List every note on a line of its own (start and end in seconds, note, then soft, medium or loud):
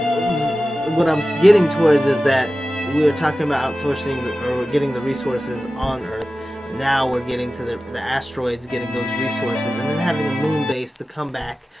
0.00 1.13 B2 medium
0.00 0.40 B3 medium
0.00 1.12 A4 medium
0.00 1.09 F5 loud
0.38 0.77 A3 medium
0.75 2.30 D4 medium
1.13 2.30 A2 medium
1.13 1.50 A4 medium
1.13 1.53 E5 loud
1.51 2.30 F4 medium
1.51 2.30 D5 medium
2.28 3.45 G2 medium
2.28 3.46 C4 medium
2.28 3.09 A4 medium
2.28 3.05 E5 loud
3.06 3.45 D4 medium
3.06 3.48 B4 medium
3.45 4.66 F2 medium
3.45 4.70 A3 medium
3.45 4.70 E4 medium
3.45 4.69 C5 medium
4.68 5.98 D2 medium
4.68 5.99 B3 medium
4.68 5.57 D4 medium
4.68 5.56 B4 medium
5.55 6.00 C4 medium
5.55 5.99 A4 medium
6.00 7.32 E2 medium
6.00 7.36 A3 medium
6.00 8.20 A3 medium
6.00 8.20 E4 medium
7.34 8.45 E2 soft
7.34 8.47 G#3 soft
8.67 10.72 A2 medium
8.67 10.72 C4 medium
8.67 9.56 E4 loud
8.67 9.56 E5 loud
9.54 10.01 D4 medium
9.54 10.02 D5 loud
10.00 10.46 E4 medium
10.00 10.45 E5 loud
10.44 10.72 A4 loud
10.44 10.72 A5 loud